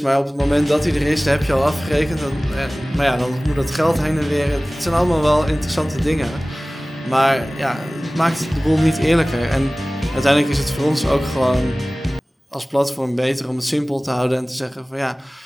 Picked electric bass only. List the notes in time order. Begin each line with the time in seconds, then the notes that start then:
0.40 G1
0.79 G1
1.17 G1
1.54 F2
1.92 D2
2.32 A#1
2.43 C2
2.82 C3
3.20 C3
3.59 C2
3.84 G2
4.21 F2
4.47 G1
4.86 G1
5.24 G1
5.62 F2
5.99 D2
6.36 F1
8.52 G1
8.77 G1
9.02 A#1
9.41 G1
9.78 G2
10.16 G2
10.53 C2
10.78 C3
11.04 D#2
11.42 G2
12.05 C3